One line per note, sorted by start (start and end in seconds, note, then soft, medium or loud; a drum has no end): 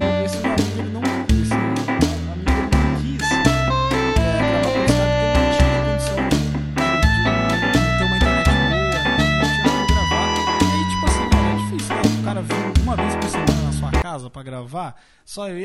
0.00 0.56 F#2 medium
0.00 0.55 D4 loud
0.09 muted clean electric guitar stroke medium
0.33 snare soft
0.33 ride medium
0.44 0.55 D3 medium
0.44 0.55 F#3 medium
0.44 0.55 C4 loud
0.44 0.56 E4 medium
0.56 1.27 G2 medium
0.56 muted clean electric guitar stroke soft
0.56 snare loud
0.56 ride medium
0.79 muted clean electric guitar stroke medium
1.02 1.20 D3 medium
1.02 1.20 F#3 medium
1.02 1.20 C4 medium
1.02 1.20 E4 medium
1.02 snare soft
1.02 ride medium
1.29 1.98 A2 medium
1.29 kick loud
1.29 snare soft
1.29 ride medium
1.51 1.80 D3 medium
1.51 1.80 F#3 medium
1.51 1.79 C4 medium
1.51 1.79 E4 medium
1.76 snare soft
1.76 ride medium
1.88 1.98 D3 medium
1.88 1.99 F#3 medium
1.88 1.99 C4 medium
1.88 1.99 E4 loud
1.99 2.70 E2 medium
1.99 muted clean electric guitar stroke soft
1.99 snare loud
1.99 ride medium
2.47 2.63 D3 medium
2.47 2.64 F#3 medium
2.47 2.64 C4 medium
2.47 2.64 E4 medium
2.47 kick medium
2.47 snare soft
2.47 ride medium
2.71 3.42 D2 medium
2.71 2.95 D3 medium
2.71 2.95 F#3 medium
2.71 2.95 C4 medium
2.71 2.94 E4 medium
2.71 kick loud
2.71 snare soft
2.71 ride medium
2.96 muted clean electric guitar stroke medium
3.19 3.48 A5 loud
3.19 snare soft
3.19 ride medium
3.31 3.42 D3 medium
3.31 3.43 F#3 medium
3.31 3.43 C4 medium
3.31 3.43 E4 loud
3.44 4.14 C2 medium
3.44 3.69 E5 loud
3.44 muted clean electric guitar stroke soft
3.44 snare loud
3.44 ride medium
3.68 3.96 C5 medium
3.68 muted clean electric guitar stroke medium
3.91 4.07 D3 medium
3.91 4.08 F#3 medium
3.91 4.08 C4 medium
3.91 4.08 E4 loud
3.91 4.20 A4 medium
3.91 snare soft
3.91 ride medium
4.16 4.86 A1 medium
4.16 4.41 E4 loud
4.16 kick loud
4.16 snare soft
4.16 ride medium
4.40 4.67 D3 medium
4.40 4.67 F#3 medium
4.40 4.67 C4 medium
4.40 4.64 D4 medium
4.40 4.67 E4 loud
4.63 4.89 C4 medium
4.63 snare soft
4.63 ride medium
4.75 4.88 D3 medium
4.75 4.88 F#3 medium
4.75 4.88 C4 medium
4.75 4.88 E4 medium
4.87 5.57 B1 medium
4.87 6.27 D4 loud
4.87 muted clean electric guitar stroke medium
4.87 snare loud
4.87 ride medium
5.34 5.51 D3 medium
5.34 5.51 F#3 medium
5.34 5.51 C4 medium
5.34 5.52 E4 medium
5.34 kick medium
5.34 snare soft
5.34 ride medium
5.58 6.29 C2 medium
5.58 5.82 D3 medium
5.58 5.82 F#3 medium
5.58 5.81 C4 medium
5.58 5.81 E4 loud
5.58 kick loud
5.58 snare soft
5.58 ride medium
5.82 muted clean electric guitar stroke medium
6.06 snare soft
6.06 ride medium
6.17 6.29 D3 medium
6.17 6.30 F#3 medium
6.17 6.30 C4 medium
6.17 6.30 E4 medium
6.30 7.01 D2 medium
6.30 muted clean electric guitar stroke soft
6.30 snare loud
6.30 ride medium
6.55 muted clean electric guitar stroke soft
6.76 6.93 D3 medium
6.76 6.94 F#3 medium
6.76 6.94 C4 medium
6.76 6.94 E4 loud
6.76 snare soft
6.76 ride medium
6.81 7.06 E5 loud
7.03 7.72 A1 medium
7.03 7.30 A5 loud
7.03 kick loud
7.03 snare soft
7.03 ride medium
7.25 7.54 A2 medium
7.25 7.54 G3 medium
7.25 7.53 B3 medium
7.25 7.53 C#4 medium
7.25 7.56 E5 loud
7.49 snare soft
7.49 ride medium
7.55 7.78 A5 medium
7.62 7.74 A2 medium
7.62 7.74 G3 medium
7.62 7.74 B3 medium
7.62 7.75 C#4 loud
7.74 8.44 B1 medium
7.74 8.04 E5 loud
7.74 muted clean electric guitar stroke soft
7.74 snare loud
7.74 ride medium
8.03 8.24 A5 loud
8.21 8.37 A2 medium
8.21 8.38 G3 medium
8.21 8.38 B3 medium
8.21 8.38 C#4 medium
8.21 kick medium
8.21 snare soft
8.21 ride medium
8.25 8.53 E5 loud
8.45 9.15 C#2 medium
8.45 8.70 A2 medium
8.45 8.69 G3 medium
8.45 8.69 B3 medium
8.45 8.68 C#4 medium
8.45 kick loud
8.45 snare soft
8.45 ride medium
8.51 8.74 A5 medium
8.70 8.99 E5 medium
8.70 muted clean electric guitar stroke soft
8.92 snare soft
8.92 ride medium
8.97 9.22 A5 medium
9.05 9.16 A2 medium
9.05 9.16 G3 medium
9.05 9.17 B3 medium
9.05 9.17 C#4 medium
9.17 9.87 D2 medium
9.17 9.45 E5 loud
9.17 muted clean electric guitar stroke medium
9.17 snare medium
9.40 9.68 A5 medium
9.40 muted clean electric guitar stroke medium
9.40 snare medium
9.64 9.80 A2 medium
9.64 9.81 G3 medium
9.64 9.81 B3 medium
9.64 9.81 C#4 loud
9.64 11.77 B5 loud
9.64 snare loud
9.88 10.59 E2 medium
9.88 kick loud
9.88 snare soft
9.88 ride medium
10.11 10.40 E3 medium
10.11 10.40 G#3 medium
10.11 10.39 D4 medium
10.11 10.39 F#4 medium
10.36 snare soft
10.36 ride medium
10.47 10.59 E3 medium
10.47 10.60 G#3 medium
10.47 10.60 D4 medium
10.47 10.60 F#4 loud
10.60 11.30 F#2 medium
10.60 muted clean electric guitar stroke soft
10.60 snare loud
10.60 ride medium
11.06 11.23 E3 medium
11.06 11.24 G#3 medium
11.06 11.24 D4 medium
11.06 11.24 F#4 medium
11.06 kick medium
11.06 snare soft
11.06 ride medium
11.31 12.02 G#2 medium
11.31 11.55 E3 medium
11.31 11.54 G#3 medium
11.31 11.54 D4 loud
11.31 11.53 F#4 medium
11.31 kick loud
11.31 snare soft
11.31 ride medium
11.54 muted clean electric guitar stroke medium
11.79 snare soft
11.79 ride medium
11.90 12.02 E3 medium
11.90 12.03 G#3 medium
11.90 12.03 D4 loud
11.90 12.03 F#4 loud
12.03 12.73 A2 medium
12.03 muted clean electric guitar stroke soft
12.03 snare loud
12.03 ride medium
12.28 muted clean electric guitar stroke medium
12.50 12.67 E3 medium
12.50 12.67 G#3 medium
12.50 12.67 D4 loud
12.50 12.67 F#4 medium
12.50 snare soft
12.50 ride medium
12.75 13.45 E2 medium
12.75 kick loud
12.75 snare soft
12.75 ride medium
12.98 13.26 E3 medium
12.98 13.26 G#3 medium
12.98 13.26 D4 medium
12.98 13.26 F#4 medium
13.22 snare soft
13.22 ride medium
13.34 13.45 E3 medium
13.34 13.45 G#3 medium
13.34 13.46 D4 medium
13.34 13.46 F#4 loud
13.46 14.02 D2 medium
13.46 muted clean electric guitar stroke soft
13.46 snare loud
13.46 ride medium
13.93 14.02 E3 medium
13.93 14.02 G#3 medium
13.93 14.02 D4 medium
13.93 14.02 F#4 medium
13.93 kick medium
13.93 snare soft
13.93 ride medium